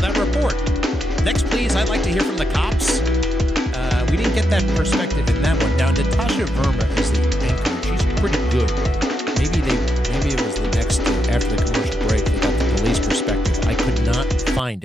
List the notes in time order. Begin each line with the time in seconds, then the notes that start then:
Already playing: D4 E4 F#4 G4 B4
0.00 E5
0.08 E1, snare
0.16 B4, snare, closed hi-hat, ride
0.25 B1
0.33 E4, closed hi-hat, ride
0.42 closed hi-hat
0.50 E1, closed hi-hat, ride
0.59 closed hi-hat
0.66 kick, closed hi-hat, ride
0.76 E1, closed hi-hat
0.84 snare, closed hi-hat, ride
0.93 kick
1.01 E1, closed hi-hat, ride
1.09 snare
1.18 E1 E4, kick, closed hi-hat, ride
1.26 ride
1.35 E5, kick, closed hi-hat, ride
1.44 E1, snare
1.52 B4, snare, closed hi-hat, ride
1.61 B1, snare
1.69 E4, snare, closed hi-hat, ride
1.78 closed hi-hat
1.86 E1, closed hi-hat, ride
1.95 snare, closed hi-hat, ride
2.03 kick, snare, closed hi-hat
2.12 E1, closed hi-hat, ride
2.21 snare, closed hi-hat, ride
2.38 E1, closed hi-hat, ride
2.55 E1 E4, kick, closed hi-hat, ride
2.63 ride
2.72 E5, kick, closed hi-hat, ride
2.81 E1, snare
2.89 B4, snare, closed hi-hat, ride
2.98 B1
3.06 E4, closed hi-hat, ride
3.14 closed hi-hat
3.23 E1, closed hi-hat, ride
3.31 closed hi-hat
3.40 kick, closed hi-hat, ride
3.48 E1, closed hi-hat
3.57 E4, snare, closed hi-hat, ride
3.66 kick, ride
3.74 E1, closed hi-hat, ride
3.82 snare
3.91 A1 G3 C#4 E4 B4, kick, closed hi-hat, ride
4.00 ride
4.08 E5, kick, closed hi-hat, ride
4.16 A1, snare
4.25 B4, snare, closed hi-hat, ride
4.34 E2, snare
4.42 E4, closed hi-hat, ride
4.51 closed hi-hat
4.59 A1, closed hi-hat, ride
4.68 snare, closed hi-hat
4.76 E5, kick, closed hi-hat, ride
4.85 A1, closed hi-hat
4.93 snare, closed hi-hat, ride
5.10 A1, closed hi-hat, ride
5.27 A1 E4, kick, closed hi-hat, ride
5.36 ride
5.44 E5, kick, closed hi-hat, ride
5.53 A1, snare
5.61 B4, snare, closed hi-hat, ride
5.70 E2
5.78 E4, closed hi-hat, ride
5.87 closed hi-hat
5.96 A1, closed hi-hat, ride
6.04 closed hi-hat
6.13 E5, kick, closed hi-hat, ride
6.21 A1, closed hi-hat
6.30 snare, closed hi-hat, ride
6.38 kick
6.47 A1, closed hi-hat, ride
6.55 snare
6.64 G1 B3 E4 F#4 A4, kick, closed hi-hat, ride
6.73 ride
6.80 E5, kick, closed hi-hat, ride
6.90 G1, snare
6.98 B4, snare, closed hi-hat, ride
7.06 D2, snare
7.14 E4, closed hi-hat, ride
7.24 closed hi-hat
7.32 G1, closed hi-hat, ride
7.40 snare, closed hi-hat
7.49 E5, kick, closed hi-hat, ride
7.58 G1, closed hi-hat
7.66 snare, closed hi-hat, ride
7.83 G1, closed hi-hat, ride
7.99 G1 E4, kick, closed hi-hat, ride
8.10 ride
8.17 E5, kick, closed hi-hat, ride
8.26 G1, snare
8.34 B4, snare, closed hi-hat, ride
8.43 D2
8.51 E4, closed hi-hat, ride
8.60 closed hi-hat
8.68 G1, closed hi-hat, ride
8.77 snare, closed hi-hat
8.85 E5, kick, closed hi-hat, ride
8.94 G1, closed hi-hat
9.02 snare, closed hi-hat, ride
9.11 snare
9.19 closed hi-hat, ride
9.28 snare
9.36 E1 D4 E4 G4, kick, closed hi-hat, ride, shaker
9.44 ride, shaker
9.53 E5, kick, closed hi-hat, ride, shaker
9.62 E1, snare
9.70 B4, snare, closed hi-hat, ride, shaker
9.79 B1, snare
9.87 E4, closed hi-hat, ride
9.96 closed hi-hat
10.05 E1, closed hi-hat, ride, shaker
10.13 snare, closed hi-hat
10.22 E5, kick, closed hi-hat, ride, shaker
10.30 E1, closed hi-hat, shaker
10.38 B4, snare, closed hi-hat, ride, shaker
10.56 E1, closed hi-hat, ride
10.64 snare
10.72 E1 E4, kick, closed hi-hat, ride, shaker
10.81 ride, shaker
10.90 E5, kick, closed hi-hat, ride, shaker
10.99 E1, snare
11.06 B4, snare, closed hi-hat, ride, shaker
11.16 B1
11.24 E4, closed hi-hat, ride
11.33 closed hi-hat
11.41 E1, closed hi-hat, ride, shaker
11.50 closed hi-hat
11.58 E5, kick, closed hi-hat, ride, shaker
11.67 E1, closed hi-hat, shaker
11.75 B4, snare, closed hi-hat, ride, shaker
11.84 kick
11.91 E1, closed hi-hat, ride
12.01 snare
12.09 E1 E4, kick, closed hi-hat, ride, shaker
12.18 ride, shaker
12.26 E5, kick, closed hi-hat, ride, shaker
12.35 E1, snare
12.43 B4, snare, closed hi-hat, ride, shaker
12.52 B1, snare
12.60 E4, snare, closed hi-hat, ride
12.69 closed hi-hat
12.77 E1, closed hi-hat, ride, shaker
12.86 snare, closed hi-hat, ride
12.94 E5, kick, snare, closed hi-hat, shaker
13.03 E1, closed hi-hat, ride, shaker
13.11 B4, snare, closed hi-hat, ride, shaker
13.28 E1, closed hi-hat, ride
13.45 E1 E4, kick, closed hi-hat, ride, shaker
13.54 ride, shaker
13.62 E5, kick, closed hi-hat, ride, shaker
13.71 E1, snare
13.79 B4, snare, closed hi-hat, ride, shaker
13.88 B1
13.96 E4, closed hi-hat, ride
14.05 closed hi-hat
14.13 E1, closed hi-hat, ride, shaker
14.22 closed hi-hat
14.30 kick, closed hi-hat, ride, shaker
14.39 E1, closed hi-hat, shaker
14.47 E4, snare, closed hi-hat, ride, shaker
14.56 kick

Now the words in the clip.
that report. Next, please, I'd like to hear from the cops. Uh, we didn't get that perspective in that one. Now Natasha Verma is the anchor, and she's pretty good. Maybe they maybe it was the next uh, after the commercial break they got the police perspective. I could not find